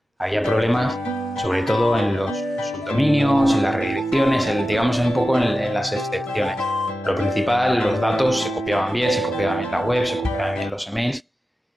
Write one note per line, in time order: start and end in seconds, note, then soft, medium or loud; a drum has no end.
0.44 1.63 G2 medium
0.44 0.75 G4 medium
0.44 0.73 B4 medium
0.44 0.78 D5 medium
0.44 0.74 D5 medium
0.44 0.73 G5 medium
0.44 0.75 B5 medium
0.73 1.04 D3 soft
0.73 0.89 B4 soft
0.73 0.88 D5 medium
0.73 0.93 E5 medium
0.73 0.90 G5 soft
0.73 0.88 B5 medium
0.89 1.04 B4 soft
0.89 1.04 D5 soft
0.89 1.37 G5 medium
0.89 1.05 B5 soft
1.05 1.35 B3 soft
1.05 1.35 B4 medium
1.05 1.35 D5 medium
1.05 1.34 G5 medium
1.05 1.36 B5 medium
1.36 1.66 D3 soft
1.36 1.51 B4 soft
1.36 1.51 D5 medium
1.36 1.51 G5 medium
1.36 1.43 G5 medium
1.36 1.50 B5 medium
1.51 1.66 B4 soft
1.51 1.66 D5 soft
1.51 1.69 A5 medium
1.51 1.67 B5 soft
1.66 2.57 D3 medium
1.66 1.97 G4 medium
1.66 1.95 B4 medium
1.66 1.95 D5 medium
1.66 1.94 G5 medium
1.66 2.00 B5 medium
1.66 1.96 B5 medium
1.96 2.12 B4 medium
1.96 2.27 B4 soft
1.96 2.11 D5 medium
1.96 2.12 G5 soft
1.96 2.13 G5 medium
1.96 2.11 B5 soft
2.12 2.26 B4 soft
2.12 2.26 D5 soft
2.12 2.32 E5 medium
2.12 2.27 B5 soft
2.26 2.58 B3 medium
2.26 2.57 B4 medium
2.26 2.57 D5 medium
2.26 2.57 G5 medium
2.26 2.58 B5 medium
2.30 2.75 D5 medium
2.58 2.88 D3 soft
2.58 2.74 B4 medium
2.58 2.73 D5 medium
2.58 2.74 G5 medium
2.58 2.73 B5 medium
2.74 2.89 B4 soft
2.74 2.90 D5 soft
2.74 2.89 B5 soft
2.81 2.92 E5 medium
2.89 4.09 A2 medium
2.89 3.19 E4 medium
2.89 3.19 A4 medium
2.89 3.20 C5 medium
2.89 3.22 D5 medium
2.89 3.18 E5 medium
2.89 3.19 A5 medium
3.19 3.50 E3 soft
3.19 3.35 E4 soft
3.19 3.34 A4 medium
3.19 3.35 E5 soft
3.19 3.36 E5 medium
3.19 3.34 A5 soft
3.35 3.49 E4 soft
3.35 3.50 A4 soft
3.35 3.79 G5 medium
3.35 3.50 A5 soft
3.50 3.80 C4 medium
3.50 3.80 E4 medium
3.50 3.80 A4 medium
3.50 3.79 E5 medium
3.50 3.81 A5 medium
3.81 4.11 E3 soft
3.81 3.97 E4 medium
3.81 3.96 A4 medium
3.81 3.96 E5 medium
3.81 4.00 G5 medium
3.81 3.95 A5 medium
3.97 4.11 E4 soft
3.97 4.11 A4 soft
3.97 4.11 A5 soft
3.97 4.13 A5 medium
4.12 5.32 E2 medium
4.12 4.42 E4 medium
4.12 4.43 A4 medium
4.12 4.43 C5 medium
4.12 4.42 E5 medium
4.12 4.43 A5 medium
4.12 4.42 C6 medium
4.42 4.72 E3 soft
4.42 4.58 E4 soft
4.42 4.58 A4 soft
4.42 4.58 E5 soft
4.42 4.62 G5 medium
4.42 4.57 A5 medium
4.58 4.72 E4 soft
4.58 4.72 A4 soft
4.58 4.74 E5 medium
4.58 4.73 A5 soft
4.72 5.03 C4 soft
4.72 5.03 E4 medium
4.72 5.04 A4 medium
4.72 4.83 D5 medium
4.72 5.03 E5 medium
4.72 5.04 A5 medium
4.81 4.91 C5 medium
4.89 5.20 D5 medium
5.04 5.34 E3 soft
5.04 5.19 E4 medium
5.04 5.19 A4 medium
5.04 5.19 E5 soft
5.04 5.17 A5 medium
5.19 5.33 E4 soft
5.19 5.34 A4 soft
5.19 5.34 A5 soft
5.34 6.54 C3 medium
5.34 5.63 E4 medium
5.34 5.65 G4 medium
5.34 5.64 C5 medium
5.34 5.67 D5 medium
5.34 5.63 E5 medium
5.34 5.64 G5 medium
5.64 5.96 G3 soft
5.64 5.80 E4 soft
5.64 5.80 C5 soft
5.64 5.80 E5 soft
5.64 5.81 E5 medium
5.64 5.79 G5 soft
5.80 5.95 E4 soft
5.80 5.95 C5 soft
5.80 5.95 G5 soft
5.80 6.25 G5 medium
5.95 6.26 E4 soft
5.95 6.26 G4 medium
5.95 6.27 C5 medium
5.95 6.25 E5 medium
5.95 6.27 G5 medium
6.26 6.56 G3 soft
6.26 6.41 E4 soft
6.26 6.41 C5 medium
6.26 6.42 E5 medium
6.26 6.42 G5 medium
6.26 6.40 G5 medium
6.41 6.57 E4 soft
6.41 6.58 C5 soft
6.41 6.57 G5 soft
6.41 6.57 A5 medium
6.57 7.76 G2 medium
6.57 6.87 E4 medium
6.57 6.88 G4 medium
6.57 6.88 C5 medium
6.57 6.87 E5 medium
6.57 6.88 G5 medium
6.57 6.87 C6 medium
6.87 7.18 G3 soft
6.87 7.04 E4 soft
6.87 7.03 C5 medium
6.87 7.03 E5 medium
6.87 7.03 G5 medium
7.04 7.19 E4 soft
7.04 7.19 C5 soft
7.04 7.11 E5 medium
7.04 7.19 G5 soft
7.19 7.49 E4 medium
7.19 7.49 G4 soft
7.19 7.49 C5 medium
7.19 7.55 D5 medium
7.19 7.48 E5 medium
7.19 7.49 G5 medium
7.49 7.79 G3 soft
7.49 7.65 E4 medium
7.49 7.65 C5 medium
7.49 7.65 E5 medium
7.49 7.64 G5 medium
7.65 7.79 E4 soft
7.65 7.79 C5 soft
7.65 7.80 G5 soft
7.80 9.00 A2 medium
7.80 8.09 E4 medium
7.80 8.09 A4 medium
7.80 8.09 C5 medium
7.80 8.09 D5 medium
7.80 8.09 E5 medium
7.80 8.09 A5 medium
8.10 8.41 E3 soft
8.10 8.26 E4 soft
8.10 8.25 C5 medium
8.10 8.26 E5 soft
8.10 8.29 E5 medium
8.10 8.24 A5 medium
8.25 8.39 E4 soft
8.25 8.39 C5 soft
8.25 8.73 G5 medium
8.25 8.40 A5 soft
8.40 8.70 E4 medium
8.40 8.72 E4 soft
8.40 8.71 C5 medium
8.40 8.70 E5 medium
8.40 8.71 A5 medium
8.71 9.02 E3 soft
8.71 8.86 E4 medium
8.71 8.85 C5 medium
8.71 8.87 E5 medium
8.71 8.80 G5 medium
8.71 8.85 A5 medium
8.86 9.01 E4 soft
8.86 9.01 C5 soft
8.86 9.01 A5 soft
8.86 8.93 A5 medium
9.01 10.22 E2 medium
9.01 9.31 E4 medium
9.01 9.31 A4 medium
9.01 9.31 C5 medium
9.01 9.30 E5 medium
9.01 9.31 A5 medium
9.01 9.32 A5 medium
9.31 9.64 E3 soft
9.31 9.48 E4 soft
9.31 9.47 C5 medium
9.31 9.48 E5 soft
9.31 9.47 G5 medium
9.31 9.46 A5 medium
9.48 9.62 E4 soft
9.48 9.62 C5 soft
9.48 9.63 G5 medium
9.48 9.63 A5 soft
9.63 9.94 E4 medium
9.63 9.94 E4 soft
9.63 9.94 C5 medium
9.63 9.93 E5 soft
9.63 10.06 A5 medium
9.63 9.95 A5 medium
9.94 10.25 E3 soft
9.94 10.09 E4 medium
9.94 10.09 C5 medium
9.94 10.10 E5 medium
9.94 10.08 A5 medium
10.09 10.25 E4 soft
10.09 10.25 C5 soft
10.09 10.25 A5 soft
10.25 10.70 G2 medium
10.25 10.56 G4 medium
10.25 10.55 B4 medium
10.25 10.55 D5 medium
10.25 10.54 D5 medium
10.25 10.54 G5 medium
10.25 10.55 B5 medium
10.25 bombo low medium
10.56 10.70 D3 soft
10.56 10.70 B4 soft
10.56 10.70 D5 medium
10.56 10.63 E5 medium
10.56 10.70 G5 soft
10.56 10.70 B5 medium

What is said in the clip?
había problemas sobre todo en los subdominios, en las redirecciones, digamos un poco en, las excepciones. Lo principal, los datos se copiaban bien, se copiaban bien la web, se copiaban bien los emails